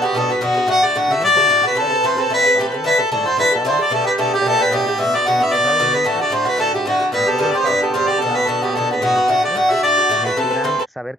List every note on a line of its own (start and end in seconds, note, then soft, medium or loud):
0.02 0.15 D3 medium
0.02 0.15 B3 medium
0.02 0.15 F#4 medium
0.02 0.20 G4 loud
0.14 0.30 B2 medium
0.14 0.31 D3 medium
0.14 0.30 B3 medium
0.14 0.29 F#4 medium
0.14 0.34 A4 loud
0.30 0.40 D3 soft
0.30 0.41 B3 soft
0.30 0.41 F#4 soft
0.30 0.45 B4 medium
0.41 0.56 B2 medium
0.41 0.56 D3 medium
0.41 0.55 B3 medium
0.41 0.53 F#4 medium
0.41 0.70 F#4 medium
0.54 0.66 D3 soft
0.54 0.67 B3 soft
0.54 0.67 F#4 medium
0.67 0.83 A2 medium
0.67 0.83 D3 medium
0.67 0.82 A3 medium
0.67 0.80 F#4 medium
0.67 0.87 F#5 loud
0.81 0.94 D3 soft
0.81 0.94 A3 soft
0.81 0.95 F#4 soft
0.81 1.01 D5 medium
0.95 1.10 A2 medium
0.95 1.11 D3 medium
0.95 1.11 A3 medium
0.95 1.10 F#4 medium
0.95 1.14 F#5 loud
1.11 1.21 D3 soft
1.11 1.21 A3 medium
1.11 1.22 F#4 medium
1.11 1.24 E5 medium
1.21 1.37 A2 medium
1.21 1.37 D3 medium
1.21 1.36 A3 medium
1.21 1.35 F#4 medium
1.21 1.62 D5 loud
1.37 1.49 D3 soft
1.37 1.49 A3 medium
1.37 1.49 F#4 medium
1.49 1.64 A2 medium
1.49 1.64 D3 medium
1.49 1.63 A3 medium
1.49 1.62 F#4 medium
1.63 1.75 D3 soft
1.63 1.76 A3 soft
1.63 1.76 F#4 medium
1.63 1.80 B4 medium
1.75 1.91 E3 medium
1.75 1.91 C4 medium
1.75 1.90 A4 medium
1.75 1.89 B4 medium
1.79 2.08 A4 loud
1.90 2.03 C4 soft
1.90 2.04 A4 soft
1.90 2.03 B4 soft
2.04 2.18 E3 medium
2.04 2.17 C4 medium
2.04 2.17 A4 medium
2.04 2.16 B4 medium
2.04 2.23 C5 medium
2.17 2.29 C4 soft
2.17 2.30 A4 medium
2.17 2.30 B4 medium
2.21 2.32 A4 medium
2.30 2.45 E3 medium
2.30 2.45 C4 medium
2.30 2.46 A4 medium
2.30 2.45 B4 medium
2.30 2.62 B4 loud
2.46 2.59 C4 soft
2.46 2.59 A4 soft
2.46 2.58 B4 soft
2.59 2.73 E3 medium
2.59 2.73 C4 medium
2.59 2.68 G4 medium
2.59 2.73 A4 medium
2.59 2.71 B4 medium
2.69 2.76 B4 soft
2.69 2.84 B4 soft
2.74 2.84 C4 soft
2.74 2.85 A4 medium
2.74 2.86 A4 medium
2.84 2.99 D3 medium
2.84 2.99 F#3 medium
2.84 2.99 E4 medium
2.84 2.98 A4 medium
2.84 3.01 B4 loud
2.99 3.10 F#3 soft
2.99 3.11 E4 soft
2.99 3.11 A4 soft
2.99 3.11 A4 medium
3.12 3.26 D3 medium
3.12 3.26 F#3 medium
3.12 3.26 E4 medium
3.12 3.28 A4 medium
3.12 3.25 A4 medium
3.26 3.37 F#3 soft
3.26 3.38 E4 medium
3.26 3.38 A4 medium
3.26 3.38 C5 loud
3.37 3.52 D3 medium
3.37 3.53 F#3 medium
3.37 3.52 E4 medium
3.37 3.51 A4 medium
3.37 3.52 B4 loud
3.52 3.64 F#3 soft
3.52 3.65 E4 soft
3.52 3.64 A4 soft
3.52 3.65 A4 medium
3.65 3.79 D3 medium
3.65 3.79 F#3 medium
3.65 3.79 E4 medium
3.65 3.78 A4 medium
3.65 3.80 C5 medium
3.79 3.91 F#3 soft
3.79 3.91 E4 soft
3.79 3.91 A4 medium
3.79 3.92 D5 medium
3.90 4.05 B2 medium
3.90 4.06 D3 medium
3.90 4.05 A3 medium
3.90 4.04 G4 medium
3.90 4.06 A4 medium
4.05 4.17 D3 soft
4.05 4.17 A3 soft
4.05 4.17 G4 soft
4.05 4.12 B4 medium
4.18 4.33 B2 medium
4.18 4.33 D3 medium
4.18 4.33 A3 medium
4.18 4.33 G4 medium
4.18 4.32 A4 medium
4.34 4.45 D3 medium
4.34 4.46 A3 medium
4.34 4.45 G4 medium
4.34 4.49 G4 loud
4.45 4.60 B2 medium
4.45 4.60 D3 medium
4.45 4.60 A3 medium
4.45 4.58 G4 medium
4.45 4.64 A4 loud
4.60 4.71 D3 soft
4.60 4.71 A3 soft
4.60 4.72 G4 medium
4.60 4.76 B4 loud
4.71 4.86 B2 medium
4.71 4.86 D3 medium
4.71 4.86 A3 medium
4.71 4.85 G4 medium
4.71 5.02 G4 loud
4.87 4.98 D3 soft
4.87 4.99 A3 soft
4.87 4.98 G4 soft
4.98 5.13 B2 medium
4.98 5.13 D3 medium
4.98 5.14 B3 medium
4.98 5.12 F#4 medium
4.98 5.18 E5 loud
5.14 5.26 D3 soft
5.14 5.26 B3 soft
5.14 5.25 F#4 soft
5.14 5.29 D5 loud
5.26 5.40 B2 medium
5.26 5.41 D3 medium
5.26 5.40 B3 medium
5.26 5.39 F#4 medium
5.26 5.41 F#5 medium
5.40 5.52 D3 soft
5.40 5.52 B3 medium
5.40 5.52 F#4 medium
5.40 5.55 E5 loud
5.52 5.67 B2 medium
5.52 5.67 D3 medium
5.52 5.66 B3 medium
5.52 5.65 F#4 medium
5.52 5.96 D5 loud
5.66 5.78 D3 soft
5.66 5.79 B3 soft
5.66 5.79 F#4 soft
5.79 5.94 B2 medium
5.79 5.94 D3 medium
5.79 5.93 B3 medium
5.79 5.92 F#4 medium
5.94 6.04 D3 soft
5.94 6.05 B3 soft
5.94 6.05 F#4 medium
5.94 6.09 B4 loud
6.04 6.20 A2 medium
6.04 6.20 D3 medium
6.04 6.20 A3 medium
6.04 6.18 F#4 medium
6.04 6.21 A4 medium
6.19 6.30 D3 soft
6.19 6.31 A3 soft
6.19 6.31 F#4 soft
6.19 6.36 D5 medium
6.30 6.46 A2 medium
6.30 6.46 D3 medium
6.30 6.45 A3 medium
6.30 6.44 F#4 medium
6.34 6.50 C5 loud
6.45 6.57 D3 soft
6.45 6.58 A3 medium
6.45 6.58 F#4 medium
6.45 6.59 B4 medium
6.57 6.73 A2 medium
6.57 6.74 D3 medium
6.57 6.74 A3 medium
6.57 6.73 F#4 medium
6.57 6.73 A4 loud
6.74 6.86 D3 soft
6.74 6.86 A3 soft
6.74 6.86 F#4 medium
6.74 6.86 G4 medium
6.86 7.01 A2 medium
6.86 7.01 D3 medium
6.86 7.00 A3 medium
6.86 6.98 F#4 medium
6.86 7.07 F#4 medium
7.00 7.12 D3 soft
7.00 7.13 A3 soft
7.00 7.12 F#4 medium
7.12 7.27 G2 medium
7.12 7.28 D3 medium
7.12 7.27 B3 medium
7.12 7.25 G4 medium
7.12 7.31 B4 medium
7.26 7.38 D3 soft
7.26 7.38 B3 soft
7.26 7.39 G4 soft
7.26 7.41 A4 medium
7.38 7.54 G2 medium
7.38 7.54 D3 medium
7.38 7.54 B3 medium
7.38 7.53 G4 medium
7.38 7.53 A4 medium
7.51 7.66 B3 medium
7.51 7.66 G4 medium
7.51 7.68 C5 loud
7.51 7.56 D5 medium
7.56 7.65 D3 soft
7.66 7.81 G2 medium
7.66 7.81 D3 medium
7.66 7.81 B3 medium
7.66 7.80 G4 medium
7.66 7.81 B4 loud
7.82 7.93 D3 soft
7.82 7.93 B3 soft
7.82 7.94 G4 soft
7.82 7.96 A4 medium
7.94 8.09 G2 medium
7.94 8.09 D3 medium
7.94 8.08 B3 medium
7.94 8.07 G4 medium
7.94 8.09 C5 loud
8.08 8.21 D3 soft
8.08 8.21 B3 soft
8.08 8.20 G4 soft
8.08 8.22 D5 medium
8.21 8.36 B2 medium
8.21 8.36 D3 medium
8.21 8.36 B3 medium
8.21 8.34 F#4 medium
8.21 8.37 A4 loud
8.35 8.46 D3 soft
8.35 8.48 B3 soft
8.35 8.48 F#4 soft
8.35 8.50 B4 loud
8.47 8.62 B2 medium
8.47 8.63 D3 medium
8.47 8.62 B3 medium
8.47 8.61 F#4 medium
8.47 8.63 A4 medium
8.62 8.76 D3 soft
8.62 8.75 B3 medium
8.62 8.75 F#4 medium
8.62 8.77 G4 medium
8.75 8.90 B2 medium
8.75 8.91 D3 medium
8.75 8.91 B3 medium
8.75 8.90 F#4 medium
8.75 8.90 A4 loud
8.91 9.01 D3 soft
8.91 9.02 B3 soft
8.91 9.02 F#4 medium
8.91 9.02 B4 medium
9.02 9.17 B2 medium
9.02 9.17 D3 medium
9.02 9.17 B3 medium
9.02 9.15 F#4 medium
9.02 9.32 F#4 medium
9.16 9.27 D3 soft
9.16 9.29 B3 soft
9.16 9.28 F#4 medium
9.28 9.43 A2 medium
9.28 9.43 D3 medium
9.28 9.42 A3 medium
9.28 9.42 F#4 medium
9.28 9.44 F#5 loud
9.43 9.55 D3 soft
9.43 9.56 A3 soft
9.43 9.56 F#4 soft
9.43 9.58 D5 medium
9.55 9.70 A2 medium
9.55 9.71 D3 medium
9.55 9.70 A3 medium
9.55 9.69 F#4 medium
9.55 9.72 F#5 loud
9.71 9.83 D3 medium
9.71 9.84 A3 medium
9.71 9.83 F#4 medium
9.71 9.82 E5 loud
9.83 9.98 A2 medium
9.83 9.98 D3 medium
9.83 9.98 A3 medium
9.83 9.96 F#4 medium
9.83 10.22 D5 loud
9.97 10.09 D3 soft
9.97 10.10 A3 soft
9.97 10.10 F#4 medium
10.09 10.25 A2 medium
10.09 10.25 D3 medium
10.09 10.25 A3 medium
10.09 10.24 F#4 medium
10.25 10.37 D3 soft
10.25 10.37 A3 soft
10.25 10.37 F#4 medium
10.25 10.36 B4 medium
10.37 10.52 E3 medium
10.37 10.52 C4 medium
10.37 10.51 A4 medium
10.37 10.66 A4 medium
10.37 10.49 B4 medium
10.51 10.63 C4 soft
10.51 10.63 A4 soft
10.51 10.64 B4 soft
10.64 10.79 E3 medium
10.64 10.79 C4 medium
10.64 10.79 A4 medium
10.64 10.78 B4 medium
10.64 10.81 C5 medium
10.79 10.86 C4 soft
10.79 10.86 A4 medium
10.79 10.86 B4 medium